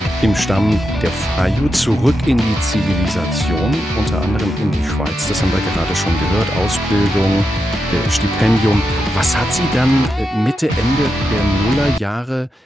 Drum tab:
CC |x-------|--------|x-------|--------|
HH |--o-o-o-|o-o-o-o-|--o-o-o-|o-o-o-o-|
CP |--------|--------|--------|--------|
SD |--o---o-|--o---o-|--o---o-|--o---oo|
BD |oo--oo-o|oo--oo-o|-o--oo-o|oo--oo--|

CC |xxxxxxxx|xxxxxxxx|xxxxxxxx|xxxx----|
HH |--------|--------|--------|--------|
CP |--------|--------|--------|----x---|
SD |--o---o-|--o---o-|--o---o-|--o-----|
BD |o---oo-o|----oo--|o---oo-o|----o---|

CC |x-x-x-x-|
HH |--------|
CP |--------|
SD |--o---o-|
BD |o--oo--o|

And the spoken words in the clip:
im Stamm der Fayu, zurück in die Zivilisation, unter anderem in die Schweiz, das haben wir gerade schon gehört, Ausbildung, äh, Stipendium. Was hat sie dann äh, Mitte, Ende der Nullerjahre